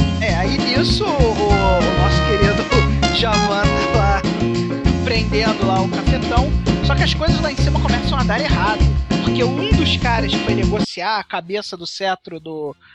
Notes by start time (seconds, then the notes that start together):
Already playing: C#3 G#3
0.00 F2 C#4 F4
0.15 shekere
0.28 A#1 D#3, ride bell, high conga, shekere
0.44 C#4 G#4 C5, snare, shekere
0.58 D#3 G#3 C#4 F4, snare, ride bell, high conga, shekere
0.75 A#2 C#4 G#4 C5, snare, ride bell, shekere
0.89 C#3, kick, ride bell, high conga, shekere
1.06 C#4 G#4 C5, snare, shekere
1.19 D#2 D#3 G#3 C#4 F4, kick, open hi-hat, low conga, shekere
1.35 C#4 F4, snare, ride bell, shekere
1.49 A#1 D#3 F3 C#4 F4 G#4 C5 F5, kick, ride bell, high conga, shekere
1.66 kick, shekere
1.80 D#3 F3 G#3 C#4 D#4 F4 G#4 C5 D#5, snare, ride bell, high conga, shekere
1.97 C#2 D#3 C#4 F4, snare, shekere
2.11 F3, snare, ride bell, high conga, low conga, shekere
2.27 D#3, shekere
2.42 A#1 C#3 G#3 C#4 F4, kick, snare, open hi-hat, high conga, low conga, shekere
2.58 snare, ride bell, shekere
2.70 C#2 C#3 D#3 C#4 G#4 C#5, ride bell, high conga, shekere
2.88 high conga, shekere
3.01 D#3 F3 G#3 C#4 F4 F5, snare, ride bell, high conga, shekere
3.19 A#1, shekere
3.31 F3 G#3 G#4 G#5, ride bell, high conga, shekere
3.49 snare, shekere
3.62 A#1 C#3 D#3 G#3 C#4 F4 C#5, kick, ride bell, low conga, shekere
3.79 F4, snare, shekere
3.94 C#2 D#3, kick, ride bell, high conga, shekere
4.10 kick, shekere
4.24 F3 G#3 C#4 F4 G#4 C5, muted fingered electric bass stroke, snare, ride bell, high conga, shekere
4.40 A#2 D#3 C#4 F4, ride bell, shekere
4.54 F3, ride bell, high conga, shekere
4.70 D#3 C#4 G#4 C5, shekere
4.84 F2 C#3 G#3 C#4 F4, kick, open hi-hat, high conga, low conga, shekere
5.03 shekere
5.15 A#1 D#3, ride bell, high conga, shekere
5.32 C#4 G#4 C5, shekere
5.45 D#3 G#3 C#4 F4, snare, ride bell, high conga, shekere
5.61 A#2 C#4 G#4 C5, ride bell, shekere
5.76 F3, ride bell, high conga, shekere
5.92 C#4 G#4 C5, snare, shekere
6.06 D#2 D#3 G#3 C#4 F4, kick, ride bell, low conga, shekere
6.21 C#4 F4, snare, ride bell, shekere
6.36 A#1 D#3 C#4 G#4 C5, kick, snare, ride bell, high conga, shekere
6.53 kick, shekere
6.66 F3 G#3 C#4 F4 G#4 C5, snare, ride bell, high conga, low conga, shekere
6.83 C#2 D#3 C#4 F4, shekere
6.97 F3, snare, ride bell, high conga, low conga, shekere
7.15 D#3, shekere
7.27 A#1 C#3 G#3 C#4 F4, kick, open hi-hat, high conga, low conga, shekere
7.43 ride bell, shekere
7.57 C#2 D#3 C#4 G#4 C5, ride bell, high conga, shekere
7.74 snare, high conga, shekere
7.88 D#3 G#3 C#4 F4, snare, ride bell, high conga, shekere
8.04 A#1, shekere
8.20 F3, ride bell, high conga, shekere
8.36 snare, shekere
8.50 A#1 D#3 G#3 C#4 F4, kick, snare, ride bell, low conga, shekere
8.66 C#4 F4, snare, shekere
8.80 C#2 D#3, kick, ride bell, high conga, shekere
8.96 kick, shekere
9.10 F3 G#3 C#4 F4 G#4 C5, muted fingered electric bass stroke, snare, ride bell, high conga, low conga, shekere
9.26 A#2 D#3 C#4 F4, ride bell, shekere
9.40 F3, ride bell, high conga, shekere
9.57 D#3 C#4 G#4 C5, shekere
9.71 F2 C#3 G#3 C#4 F4, kick, open hi-hat, high conga, low conga, shekere
9.88 shekere
10.02 A#1 D#3, ride bell, high conga, shekere
10.18 C#4 G#4 C5, shekere
10.32 D#3 G#3 C#4 F4, snare, ride bell, high conga, shekere
10.48 A#2 C#4 G#4 C5, ride bell, shekere
10.63 F3, kick, ride bell, high conga, shekere
10.78 C#4 G#4 C5, snare, high conga, shekere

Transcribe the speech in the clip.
É, aí nisso o, o nosso querido Djavan tá lá prendendo lá o cafetão, só que as coisas lá em cima começam a dar errado, porque um dos caras que foi negociar a cabeça do cetro do,